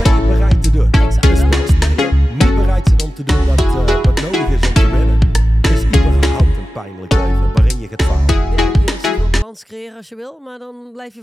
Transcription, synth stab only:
X:1
M:4/4
L:1/16
Q:"Swing 16ths" 1/4=102
K:F#m
V:1 name="Synth stab"
[CEA]4 z2 [CEA] z [C^EG]2 [CEG] z2 [CEG] z2 | [CFA]4 z2 [CFA] z [EFG]2 [EFG] z2 [EFG] z2 | [CEA]4 z2 [CEA] z [C^EG]2 [CEG] z4 z | [CFA]4 z2 [CFA] z [EFG]2 [EFG] z2 [EFG] z2 |]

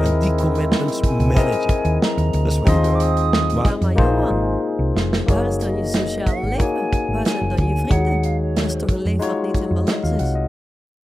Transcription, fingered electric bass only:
X:1
M:4/4
L:1/16
Q:1/4=92
K:Gblyd
V:1 name="Fingered electric bass" clef=bass
^D,,6 z _D,, z3 ^D,, z D,, =D,,2 | E,,6 z F,, B,,,2 A,,,2 z C,, F,,,2 | G,,,6 z A,,, z3 A,,, z G,,, =D,,2 | E,,6 z F,, z3 F,, z E,, C,,2 |]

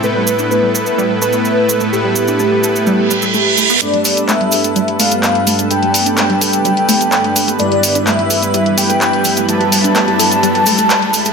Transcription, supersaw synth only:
X:1
M:4/4
L:1/8
Q:1/4=127
K:Gmix
V:1 name="Supersaw synth"
[A,,A,B,EAB]4- [A,,A,B,EAB] [A,,A,B,EAB]3 | [A,,A,B,EAB]4- [A,,A,B,EAB] z3 | [G,,A,B,DGA]4- [G,,A,B,DGA] [G,,A,B,DGA]3 | [G,,A,B,DGA]4- [G,,A,B,DGA] [G,,A,B,DGA]2 [A,B,DGA] |
[G,,G,B,EGB]4- [G,,G,B,EGB] [G,,G,B,EGB]3 | [G,,G,B,EGB]4- [G,,G,B,EGB] z3 |]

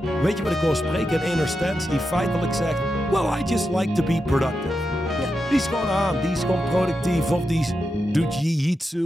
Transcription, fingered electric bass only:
X:1
M:4/4
L:1/16
Q:1/4=114
K:Bbphr
V:1 name="Fingered electric bass" clef=bass
E,,2 z E,,2 E,,2 B,,,2 z E,, z E,,2 D,, z | B,,,3 B,,,2 D,,2 B,,,3 F,, z A,,2 B,,, z | E,,2 z E,,2 E,,2 B,,,2 z E,, z E,,2 D,, z | B,,,3 B,,,2 D,,2 B,,,3 F,, z A,,2 B,,, z |]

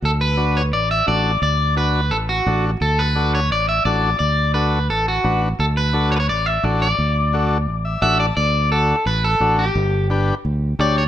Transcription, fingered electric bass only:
X:1
M:4/4
L:1/8
Q:1/4=173
K:D
V:1 name="Fingered electric bass" clef=bass
D,,4 A,,,2 A,,,2 | D,,4 A,,,2 A,,,2 | D,,4 A,,,2 A,,,2 | D,,4 A,,,2 A,,,2 |
D,,4 A,,,2 A,,,2 | D,,4 A,,,2 A,,,2 | D,,4 A,,,2 A,,,2 | G,,,4 D,,2 D,,2 |]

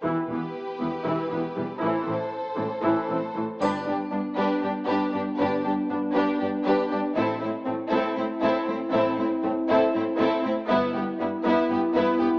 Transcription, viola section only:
X:1
M:7/8
L:1/8
Q:1/4=118
K:G
V:1 name="Viola section"
[E,E] [E,B,] z [E,B,] [E,E] [E,B,] [E,G,] | [E,E] [E,C] z [E,C] [E,E] [E,C] [E,A,] | D D D D D D D | D D D D D D D |
C C C C C C C | C C C C C C C | B, B, B, B, B, B, B, |]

